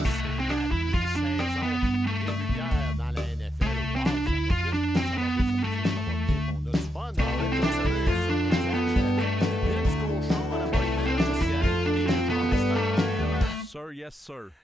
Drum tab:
CC |x---------------|----------------|----------------|----------------|
HH |----o---o---o---|o---o---o---o---|o---o---o---o---|o---o---o---o---|
SD |----r-------r---|----r-------r---|----o-----o-o---|----o-------o---|
BD |o-----o-o-------|o-----o-o-------|o-----o-o-------|o-------o-------|

CC |----------------|----------------|----------------|--------x-------|
HH |o---o---o---o---|o---o---o---o---|o---o---o---o---|o---o-----------|
SD |----o-------o--o|----o-------o--o|----o-------o--o|----o-----------|
BD |o-----o-o-------|o-----o-o-------|o-----o-o-------|o-------o-------|